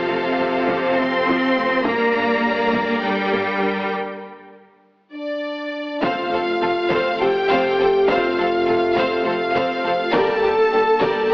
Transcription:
Already playing: cello section C3, trombone section C3 F3, viola section F4, french horn section F4 A4, violin section A4 C5 F5
0.10 double bass section F2, viola section A3
0.40 double bass section F2, viola section C4
0.68 double bass section F2, viola section F3, taiko
0.98 double bass section F2, viola section A3, cello section C4, violin section C6
1.28 double bass section F2, viola section F3
1.57 double bass section F2, viola section A3
1.84 double bass section G2, trombone section D3 G3, cello section A#3, viola section A#3 A#4, french horn section D4 A#4, violin section A#4 D5 A#5, taiko
2.15 double bass section G2, viola section D4
2.43 double bass section G2, viola section G4
2.72 double bass section G2, viola section A#3, taiko
3.02 double bass section G2, cello section G3, viola section D4, violin section G5
3.32 double bass section G2, viola section A#3
3.62 double bass section G2, viola section D4
5.12 french horn section D4, violin section D5
6.01 double bass section F1, cello section F2, trombone section C3 A3, viola section C4 A4, french horn section F4, violin section C5 F5, taiko, impact
6.32 double bass section F1, cello section F2, viola section C4 A4, violin section A4 C5
6.61 double bass section F1, cello section F2, viola section C4 A4, violin section F4 A4
6.90 double bass section F1, cello section F2, viola section C4 A4, violin section C5 F5, taiko
7.20 double bass section F1, cello section F2, viola section C4 A4, french horn section G4, violin section A4 C5 G5
7.50 double bass section F1, cello section F2, viola section C4 A4, violin section C5 F5
7.79 double bass section F1, cello section F2, viola section C4 A4, violin section A4 C5
8.08 double bass section F1, cello section F2, viola section C4 A4, french horn section F4, violin section C5 F5, taiko
8.38 double bass section F1, cello section F2, viola section C4 A4, violin section A4 C5
8.66 double bass section F1, cello section F2, viola section C4 A4, violin section F4 A4
8.96 double bass section F1, cello section F2, viola section C4 A4, violin section C5 F5, taiko
9.25 double bass section F1, cello section F2, viola section C4 A4, french horn section F4, violin section A4 C5 F5
9.55 double bass section F1, cello section F2, viola section C4 A4, violin section C5 F5
9.84 double bass section F1, cello section F2, viola section C4 A4, violin section A4 C5
10.13 double bass section G1, cello section G2, trombone section D3 A#3, viola section G3 G4, french horn section A4, violin section A#4 D5 A5, taiko
10.41 double bass section G1, cello section G2, viola section G3 G4, violin section G4 A#4
10.71 double bass section G1, cello section G2, viola section G3 G4, violin section D4 G4
11.01 double bass section G1, cello section G2, viola section G3 G4, violin section A#4 D5, taiko
11.30 double bass section G1, cello section G2, violin section G4 A#4

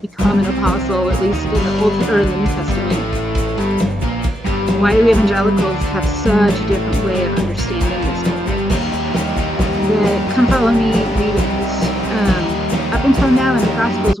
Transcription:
0.09 shaker
0.19 fingered electric bass G1, overdriven electric guitar G2 G3, kick, snare, open hi-hat, shaker
0.33 shaker
0.42 fingered electric bass C2, overdriven electric guitar C3 C4, shaker
0.55 shaker
0.66 kick, snare, open hi-hat, shaker
0.79 shaker
0.90 shaker
1.04 shaker
1.09 fingered electric bass A#1, overdriven electric guitar A#2 A#3, kick, snare
1.14 shaker
1.32 fingered electric bass D#2, overdriven electric guitar D#3 D#4, mid tom, shaker
1.45 floor tom, shaker
1.55 fingered electric bass G1, overdriven electric guitar G2 G3, kick, crash, shaker
1.69 shaker
1.78 ride, shaker
1.92 shaker
1.99 fingered electric bass D2, overdriven electric guitar D3 D4, snare, ride, shaker
2.16 shaker
2.23 kick, ride, shaker
2.46 kick, ride, shaker
2.61 shaker
2.68 fingered electric bass G1, overdriven electric guitar G2 G3, kick, ride, shaker
2.90 fingered electric bass A1, overdriven electric guitar A2 A3, snare, ride, shaker
3.13 kick, ride, shaker
3.35 kick, ride, shaker
3.58 fingered electric bass G1, overdriven electric guitar G2 G3, ride, shaker
3.69 shaker
3.78 fingered electric bass G1, overdriven electric guitar G2, snare, ride, shaker
3.90 shaker
4.01 fingered electric bass A#1, overdriven electric guitar A#2 A#3, kick, ride, shaker
4.23 muted overdriven electric guitar stroke, muted fingered electric bass stroke, kick, ride, shaker
4.35 shaker
4.45 fingered electric bass G1, overdriven electric guitar G2 G3, kick, ride, shaker
4.67 snare, ride, shaker
4.89 fingered electric bass A1, overdriven electric guitar A2 A3, kick, ride, shaker
5.13 fingered electric bass G1, overdriven electric guitar G2 G3, kick, ride, shaker
5.25 shaker
5.35 ride, shaker
5.47 shaker
5.57 fingered electric bass D2, overdriven electric guitar D3 D4, snare, ride, shaker
5.70 shaker
5.81 kick, ride, shaker
6.02 kick, ride, shaker
6.16 shaker
6.24 fingered electric bass G1, overdriven electric guitar G2 G3, kick, ride, shaker
6.47 fingered electric bass A1, overdriven electric guitar A2 A3, snare, ride, shaker
6.71 kick, ride, shaker
6.93 kick, ride, shaker
7.06 shaker
7.14 fingered electric bass G1, overdriven electric guitar G2 G3, ride, shaker
7.37 fingered electric bass G1, overdriven electric guitar G2, snare, ride, shaker
7.49 shaker
7.58 fingered electric bass A#1, overdriven electric guitar A#2 A#3, kick, ride, shaker
7.81 fingered electric bass F1, overdriven electric guitar F2 F3, kick, ride, shaker
8.02 kick, ride, shaker
8.15 shaker
8.24 snare, ride, shaker
8.36 shaker
8.47 fingered electric bass G1, overdriven electric guitar G2 G3, kick, ride, shaker
8.57 shaker
8.70 fingered electric bass D#2, overdriven electric guitar D#3 G3 A#3 D#4 G4, kick, snare, crash, shaker
8.93 fingered electric bass D#2, shaker
9.13 fingered electric bass D#2, overdriven electric guitar D#3 G3 A#3 D#4 G4, snare, open hi-hat, shaker
9.36 fingered electric bass D#2, overdriven electric guitar D#3 G3 A#3 D#4 G4, kick, shaker
9.59 fingered electric bass D#2, overdriven electric guitar D#3 G3 A#3 D#4 G4, kick, snare, open hi-hat, shaker
9.73 shaker
9.82 fingered electric bass D#2, shaker
10.03 fingered electric bass D#2, overdriven electric guitar D#3 G3 A#3 D#4 G4, snare, open hi-hat, shaker
10.26 fingered electric bass F#2, overdriven electric guitar D#3 G3 A#3 D#4 G4, shaker
10.39 shaker
10.48 fingered electric bass G1, overdriven electric guitar G2 D3 G3 A#3 D4, kick, snare, open hi-hat, shaker
10.52 overdriven electric guitar G4
10.64 shaker
10.72 fingered electric bass G1, shaker
10.92 fingered electric bass G1, overdriven electric guitar G2 D3 G3 A#3 D4, snare, open hi-hat, shaker
10.96 overdriven electric guitar G4
11.05 shaker
11.14 fingered electric bass G1, overdriven electric guitar G2 D3 G3 A#3 D4, kick, shaker
11.18 overdriven electric guitar G4
11.37 fingered electric bass C2, overdriven electric guitar C3 G3 C4 D#4 G4, kick, snare, open hi-hat, shaker
11.49 shaker
11.61 fingered electric bass C2, shaker
11.81 fingered electric bass C2, overdriven electric guitar C3 G3 C4 D#4 G4, snare, open hi-hat, shaker
12.04 fingered electric bass C2, overdriven electric guitar C3 G3 C4 D#4, shaker
12.08 overdriven electric guitar G4
12.17 shaker
12.25 fingered electric bass D#2, overdriven electric guitar D#3 G3 A#3 D#4, kick, snare, crash, shaker
12.29 overdriven electric guitar G4
12.37 shaker
12.49 fingered electric bass D#2, shaker
12.69 fingered electric bass D#2, overdriven electric guitar D#3 G3 A#3, snare, open hi-hat, shaker
12.74 overdriven electric guitar D#4 G4
12.93 fingered electric bass D#2, overdriven electric guitar D#3 G3 A#3 D#4 G4, kick, shaker
13.14 fingered electric bass D#2, overdriven electric guitar D#3 G3 A#3, kick, snare, open hi-hat, shaker
13.19 overdriven electric guitar D#4 G4
13.26 shaker
13.36 fingered electric bass D#2, shaker
13.58 fingered electric bass D#2, overdriven electric guitar D#3 G3 A#3, open hi-hat, shaker
13.63 overdriven electric guitar D#4 G4, snare
13.83 fingered electric bass F#2, overdriven electric guitar D#3 G3 A#3 D#4 G4
13.93 shaker
14.05 fingered electric bass G1, overdriven electric guitar G2 D3 G3 A#3, kick, snare, open hi-hat, shaker
14.09 overdriven electric guitar D4

